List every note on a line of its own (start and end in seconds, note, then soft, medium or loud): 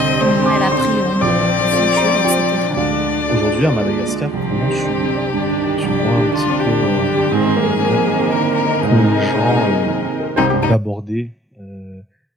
0.00 0.20 C2 medium
0.00 1.18 D3 medium
0.00 4.33 D3 medium
0.00 1.18 C4 medium
0.00 1.22 G4 medium
0.00 1.20 C5 soft
0.00 0.22 D#5 medium
0.00 0.42 D#6 medium
0.21 0.68 C4 soft
0.21 0.68 D4 soft
0.21 1.22 C5 medium
0.21 0.68 C5 soft
0.46 0.69 D6 medium
0.71 1.18 C4 soft
0.71 1.18 D4 soft
0.71 1.18 C5 soft
0.71 1.18 C6 medium
1.21 1.71 A#1 soft
1.21 2.73 F3 soft
1.21 2.73 C4 medium
1.21 2.76 F4 soft
1.21 2.72 C5 soft
1.21 2.76 D5 medium
1.21 1.93 D6 medium
1.72 2.20 C4 soft
1.72 2.20 F4 soft
1.72 2.20 C5 soft
1.97 2.21 A#5 medium
2.24 2.73 C4 soft
2.24 2.73 F4 soft
2.24 2.73 C5 soft
2.24 2.73 G5 medium
2.76 3.28 D2 soft
2.76 3.23 G#3 soft
2.76 4.10 D4 soft
2.76 4.33 G#4 soft
2.76 4.33 D5 soft
2.76 4.05 D5 soft
2.76 3.78 F5 soft
3.28 3.55 D4 soft
3.28 3.77 D4 soft
3.28 3.78 F4 soft
3.28 3.78 G#4 soft
3.54 3.83 C4 soft
3.81 4.09 A#3 soft
3.81 4.29 D4 soft
3.81 4.29 F4 soft
3.81 4.30 G#4 soft
4.08 4.33 G#3 soft
4.32 5.79 C2 soft
4.32 4.61 F3 soft
4.32 5.29 C4 soft
4.32 7.28 D4 soft
4.32 5.79 G4 soft
4.32 7.28 G4 soft
4.32 7.28 D5 soft
4.50 4.77 D4 soft
4.59 4.87 D#3 soft
4.67 4.94 G4 soft
4.84 5.11 D3 soft
4.84 5.10 D4 soft
5.00 5.17 C4 soft
5.09 5.35 C3 soft
5.17 5.44 D4 soft
5.33 5.60 G2 soft
5.33 5.58 D3 soft
5.33 5.82 D4 soft
5.51 5.77 D4 soft
5.58 5.85 D#3 soft
5.67 5.94 G4 soft
5.83 7.28 C2 soft
5.83 6.09 F3 soft
5.83 7.29 D4 soft
5.83 6.32 G4 soft
6.00 6.27 D4 soft
6.08 6.35 D#3 soft
6.16 6.43 G4 soft
6.32 6.84 D3 soft
6.32 6.59 D4 soft
6.32 6.61 F4 medium
6.50 6.66 C4 soft
6.60 7.34 G4 soft
6.67 6.93 D4 soft
6.82 7.09 G2 soft
6.82 7.09 C3 medium
6.98 7.25 D4 soft
7.07 7.32 D3 medium
7.15 7.32 G4 soft
7.31 8.78 G#2 medium
7.31 7.84 D#3 soft
7.31 7.58 C4 medium
7.31 10.37 C4 medium
7.31 8.32 G#4 medium
7.31 10.38 A#4 medium
7.31 10.37 D#5 medium
7.47 7.74 C4 soft
7.56 7.80 A#3 medium
7.63 7.91 A#4 soft
7.80 8.09 F3 soft
7.80 8.84 A#3 medium
7.80 8.08 C4 soft
7.98 8.15 A#3 soft
8.07 8.34 D#3 medium
8.14 8.41 C4 soft
8.31 8.85 D3 soft
8.31 8.58 D#3 soft
8.31 8.54 A#4 soft
8.48 8.75 C4 soft
8.54 8.81 A#4 soft
8.65 8.93 A#4 soft
8.80 10.34 G#2 soft
8.80 10.18 C3 soft
8.80 10.17 D#4 soft
8.80 10.16 G#4 soft
9.00 9.28 C4 soft
9.17 9.45 A#4 soft
9.34 9.62 C4 soft
9.52 9.69 A#3 soft
9.69 9.97 C4 soft
9.86 10.14 D#3 soft
10.04 10.31 C4 soft
10.20 10.38 A#4 soft
10.36 10.74 C2 medium
10.36 10.46 G3 medium
10.36 10.45 C4 medium
10.36 10.74 C4 medium
10.36 10.45 D#4 medium
10.36 10.74 G4 medium
10.36 10.74 C5 medium
10.50 10.74 G2 soft
10.50 10.58 G4 medium
10.63 10.71 G3 medium
10.63 10.71 D#4 soft
10.70 10.74 C4 soft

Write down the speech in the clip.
comment elle appréhende le futur, etc. Aujourd'hui, à Madagascar, comment tu, tu vois un petit peu euh, la manière euh, qu'ont les gens d'aborder euh,